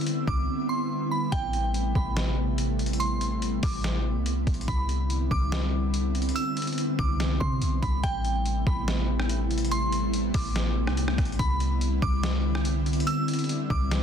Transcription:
Already playing: D3 G3 B3 C4 E4 E6
0.01 closed hi-hat
0.07 closed hi-hat
0.28 C2 D6, kick
0.69 C6
1.11 B5
1.32 A1 C3 G3 A3 G5, kick, closed hi-hat
1.53 closed hi-hat
1.74 closed hi-hat
1.95 A1 B5, kick
2.16 snare, closed hi-hat
2.58 closed hi-hat
2.79 closed hi-hat
2.86 closed hi-hat
2.93 closed hi-hat
3.00 C6, closed hi-hat
3.21 closed hi-hat
3.42 closed hi-hat
3.63 A1 D6, kick, open hi-hat
3.84 snare, closed hi-hat
4.16 C2
4.26 closed hi-hat
4.47 A1, kick, closed hi-hat
4.54 closed hi-hat
4.61 closed hi-hat
4.68 C2 D3 B3 C4 E4 B5, kick, closed hi-hat
4.89 closed hi-hat
5.10 closed hi-hat
5.31 C2 D6, kick
5.52 snare, closed hi-hat
5.94 closed hi-hat
6.15 closed hi-hat
6.22 closed hi-hat
6.29 closed hi-hat
6.36 E6, closed hi-hat
6.57 closed hi-hat
6.62 closed hi-hat
6.67 closed hi-hat
6.73 closed hi-hat
6.78 closed hi-hat
6.99 C2 D6, kick
7.20 snare, closed hi-hat
7.40 C3 C6, kick
7.62 B1, closed hi-hat
7.82 C2 B5, kick, closed hi-hat
8.03 A1 C3 G3 A3 B3 E4 G5, kick, closed hi-hat
8.25 closed hi-hat
8.46 closed hi-hat
8.67 A1 B5, kick
8.88 snare, closed hi-hat
9.20 cross-stick
9.29 closed hi-hat
9.51 closed hi-hat
9.58 closed hi-hat
9.65 closed hi-hat
9.71 C6, closed hi-hat
9.92 closed hi-hat
10.13 closed hi-hat
10.34 A1 D6, kick, open hi-hat
10.56 snare, closed hi-hat
10.87 C2, cross-stick
10.97 closed hi-hat
11.08 cross-stick
11.18 A1, kick, cross-stick, closed hi-hat
11.25 closed hi-hat
11.32 closed hi-hat
11.39 C2 D3 C4 E4 B5, kick, closed hi-hat
11.60 closed hi-hat
11.81 closed hi-hat
12.02 C2 D6, kick
12.23 snare, closed hi-hat
12.55 cross-stick
12.65 closed hi-hat
12.86 closed hi-hat
12.93 closed hi-hat
13.00 closed hi-hat
13.07 E6, closed hi-hat
13.28 closed hi-hat
13.33 closed hi-hat
13.39 closed hi-hat
13.44 closed hi-hat
13.49 closed hi-hat
13.70 C2 D6, kick
13.91 snare, closed hi-hat

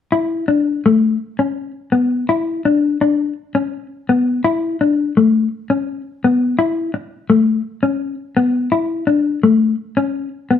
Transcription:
0.12 E4
0.48 D4
0.86 A3
1.39 C#4
1.92 B3
2.29 E4
2.65 D4
3.01 D4
3.55 C#4
4.09 B3
4.45 E4
4.81 D4
5.17 A3
5.70 C#4
6.24 B3
6.59 E4
6.94 muted clean electric guitar stroke
7.30 A3
7.83 C#4
8.37 B3
8.72 E4
9.07 D4
9.43 A3
9.97 C#4
10.51 B3

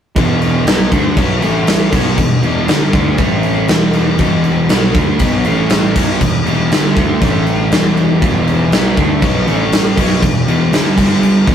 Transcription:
0.16 E1 E2 B2 E3, kick, crash
0.42 crash
0.66 B1 B2 F#3 B3, snare, crash
0.92 D2 D3 A3 D4, kick, crash
1.17 B1 B2 F#3 B3, kick, crash
1.42 A1 A2 E3 A3, crash
1.67 snare, crash
1.92 B1 B2 F#3 B3, kick, crash
2.18 E1 E2 B2, kick, crash
2.43 E1 E2 B2 E3, crash
2.68 G1 G2 D3 G3, snare, crash
2.93 D2 D3 A3 D4, kick, crash
3.18 A1 A2 E3 A3, kick, crash
3.43 crash
3.68 E1 E2 B2 E3, snare, crash
3.93 crash
4.18 E1 E2 B2 E3, kick, crash
4.44 crash
4.69 B1 B2 F#3 B3, snare, crash
4.94 D2 D3 A3 D4, kick, crash
5.19 B1 B2 F#3 B3, kick, crash
5.45 A1 A2 E3 A3, crash
5.70 snare, crash
5.95 B1 B2 F#3 B3, kick, crash
6.21 E1 E2 B2, kick, crash
6.46 E1 E2 B2 E3, crash
6.71 G1 G2 D3 G3, snare, crash
6.96 D2 D3 A3 D4, kick, crash
7.21 A1 A2 E3 A3, kick, crash
7.47 crash
7.71 E1 E2 B2 E3, snare, crash
7.97 crash
8.22 E1 E2 B2 E3, kick, crash
8.47 crash
8.72 B1 B2 F#3 B3, snare, crash
8.97 D2 D3 A3 D4, kick, crash
9.22 B1 B2 F#3 B3, kick, crash
9.47 A1 A2 E3 A3, crash
9.72 snare, crash
9.97 B1 B2 F#3 B3, kick, crash
10.22 E1 E2 B2, kick, crash
10.47 E1 E2 B2 E3, crash
10.72 G1 G2 D3 G3, snare, crash
10.98 G1 G2 D3 G3, kick, crash
11.23 crash
11.47 E1 E2 B2 E3, kick, crash

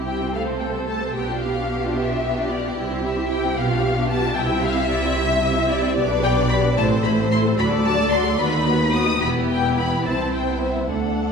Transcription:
Already playing: C2 C3 G4
0.06 E4 G4 G5
0.21 C4 E4
0.34 A3 A4 F5
0.48 C4 C5
0.59 A3 A4 G5
0.75 C4 C5
0.87 A3 A4 A5
1.01 C4 C5
1.14 B1 B2 B3 G4 G5
1.29 D4 F4
1.41 B3 G4 F5
1.58 D4 F4
1.70 B3 G4
1.82 D4 F4
1.95 B3 G4 E5
2.08 D4 F4
2.23 B3 G4
2.36 D4 F4
2.49 B3 G4 D5
2.63 D4 F4
2.76 C2 C3 E4 G4
2.89 C4 E4
3.02 E4 G4 E5
3.16 C4 E4
3.29 E4 G4 G5
3.44 C4 E4
3.56 B1 B2 B3 G4 F5
3.69 D4 F4
3.81 B3 G4
3.96 D4 F4
4.09 B3 G4 A5
4.23 D4 F4
4.36 C2 C3 E4 G4 E5 G5
4.50 C4 E4
4.62 E4 G4 F5
4.76 C4 E4
4.88 E4 G4 D5
5.02 C4 E4
5.15 E4 G4 E5
5.29 C4 E4
5.43 E4 G4
5.55 C4 E4
5.70 E4 G4 D5
5.83 C4 E4
5.95 B1 B2 B3 G4 D5
6.10 D4 B4
6.22 B3 G4 G5
6.35 D4 B4
6.49 B3 G4 B5
6.62 D4 B4
6.76 A1 A2 A3 E4 C5 A5
6.89 C4 A4
7.04 A3 E4 B5
7.17 C4 A4
7.31 A3 E4 C6
7.44 C4 A4
7.58 D2 F#3 F#4 D5 B5
7.71 A3 A4
7.85 F#3 F#4 A5
7.98 A3 A4
8.12 F#3 F#4 C6
8.26 A3 A4
8.38 D#2 B3 F#4 B4 B5
8.52 A3 D#4
8.67 B3 F#4
8.80 A3 D#4
8.93 B3 F#4 D#6
9.07 A3 D#4
9.20 E1 E2 B3 E4 G4 B5
9.49 G5
9.77 B5
10.04 C2 C4 E4 C5 A5
10.34 G5
10.48 B3
10.63 E5
10.91 D2 A3 D4 A4 F#5

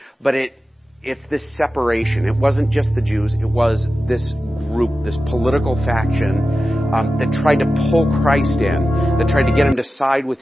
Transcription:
0.35 D2 A2 D3
1.12 E4
2.00 A2 F4
3.23 C#5
6.04 C#4
8.10 F3 F5

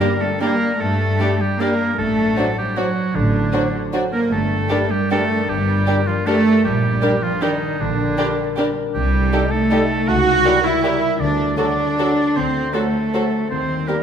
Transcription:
Already playing: G2 G3 A#3 D4 A#4
0.00 G3 D4 G4 D5
0.20 A3 G4 A4
0.39 G3 A#3 D4 G4 A#4 D5
0.61 D4
0.79 G2 A3 A4
0.99 G3
1.19 G3 D4 G4 D5
1.39 G3 G4
1.60 G3 A#3 D4 G4 A#4 D5
1.80 D4
1.98 A1 A2 A3 A4
2.17 F#3
2.37 F#3 D4 F#4 C5 D5
2.57 G3 F#4 G4
2.76 F#3 D4 F#4 C5 D5
2.97 D4
3.14 A1 A2 D3 D4
3.34 F#3
3.52 F#3 D4 F#4 C5 D5
3.74 F#4
3.91 F#3 D4 F#4 C5 D5
3.95 D4 F#4
4.12 A#3 D4 A#4
4.31 G1 G2 A3 A4
4.51 G3
4.69 G3 D4 G4 A#4 D5
4.91 G3 G4
5.11 G3 A3 D4 G4 A4 A#4 D5
5.31 D4
5.48 G1 G2 G3 G4
5.68 G3
5.87 G3 D4 G4 A#4 D5
6.07 F3 F4 G4
6.26 G3 A3 D4 G4 A4 A#4 D5
6.46 D4
6.64 A#1 A#2 G3 G4
6.83 G3
7.01 G3 D4 G4 A#4 D5
7.22 F3 F4 G4
7.41 D#3 G3 D4 D#4 G4 A#4 D5
7.62 D4
7.80 A#1 A#2 D3 D4
7.99 G3
8.17 G3 D4 G4 A#4 D5
8.38 G4
8.57 G3 D4 G4 A#4 D5
8.77 D4
8.94 C2 C3 G3 G4
9.13 A3
9.31 G3 D#4 G4 A4 D#5
9.51 A3 D#4 A4
9.70 G3 D#4 G4 A4 D#5
9.89 D#4
10.08 C#2 C#3 F#4 F#5
10.25 G3
10.44 G3 E4 G4 A#4 C#5
10.64 E4 G4 E5
10.83 G3 E4 G4 A#4 C#5
11.02 E4
11.20 D2 D3 D4 D5
11.38 A3
11.57 F#3 D4 F#4 A4 D5
11.79 F#4
11.98 F#3 F#4 A4 D5
12.19 F#4
12.36 D2 D3 C4 C5
12.55 A3
12.74 F#3 A3 F#4 A4 C5
12.94 A4
13.12 F#3 F#4 A4 C5
13.33 F#4
13.50 D#2 D#3 C4 C5
13.69 G3
13.87 G3 A#3 G4 A#4

